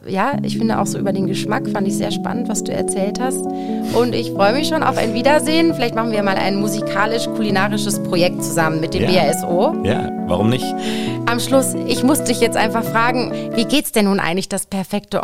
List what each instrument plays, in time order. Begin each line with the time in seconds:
0.33 synth keys C#3, tine electric piano G#3
0.55 synth keys G#3, tine electric piano E4
0.77 synth keys E3, tine electric piano C#5
1.00 tine electric piano G#3, synth keys C#4
1.22 synth keys C#3, tine electric piano E4
1.44 synth keys G#3, tine electric piano C#5
1.67 tine electric piano G#3, synth keys G#3
1.89 synth keys E3, tine electric piano E4
2.11 synth keys F#3, tine electric piano F#5
2.34 tine electric piano A3, synth keys C#4
2.56 synth keys A3, tine electric piano F#4
2.79 synth keys F#4, tine electric piano F#5
3.01 synth keys F#3, tine electric piano A3
3.23 synth keys C#4, tine electric piano F#4
3.46 synth keys C#4, tine electric piano F#5
3.69 tine electric piano A3, synth keys A3
3.91 synth keys B2, tine electric piano E4
4.13 synth keys B3, tine electric piano B4
4.36 synth keys F#3, tine electric piano E5
4.58 tine electric piano E4, synth keys E4
4.80 synth keys B2, tine electric piano B4
5.03 synth keys B3, tine electric piano E5
5.25 synth keys B3, tine electric piano E4
5.47 synth keys F#3, tine electric piano B4
5.70 synth keys D3, tine electric piano E5
5.92 synth keys D4, tine electric piano E4
6.15 synth keys A3, tine electric piano D5
6.37 synth keys E4, tine electric piano E5
6.59 synth keys D3, tine electric piano E4
6.82 synth keys D4, tine electric piano D5
7.04 synth keys D4, tine electric piano E5
7.27 synth keys A3, tine electric piano E4
7.49 synth keys C#3, tine electric piano G#3
7.71 synth keys G#3, tine electric piano E4
7.94 synth keys E3, tine electric piano C#5
8.16 tine electric piano G#3, synth keys C#4
8.38 synth keys C#3, tine electric piano E4
8.61 synth keys G#3, tine electric piano C#5
8.83 tine electric piano G#3, synth keys G#3
9.05 synth keys E3, tine electric piano E4
9.28 synth keys F#3, tine electric piano F#5
9.50 tine electric piano A3, synth keys C#4
9.72 synth keys A3, tine electric piano F#4
9.95 synth keys F#4, tine electric piano F#5
10.18 synth keys F#3, tine electric piano A3
10.40 synth keys C#4, tine electric piano F#4
10.62 synth keys C#4, tine electric piano F#5
10.85 tine electric piano A3, synth keys A3
11.07 synth keys B2, tine electric piano E4
11.29 synth keys B3, tine electric piano B4
11.52 synth keys F#3, tine electric piano E5
11.74 tine electric piano E4, synth keys E4
11.97 synth keys B2, tine electric piano B4
12.19 synth keys B3, tine electric piano E5
12.41 synth keys B3, tine electric piano E4
12.64 synth keys F#3, tine electric piano B4
12.86 synth keys D3, tine electric piano E5
13.09 synth keys D4, tine electric piano E4
13.31 synth keys A3, tine electric piano D5
13.53 synth keys E4, tine electric piano E5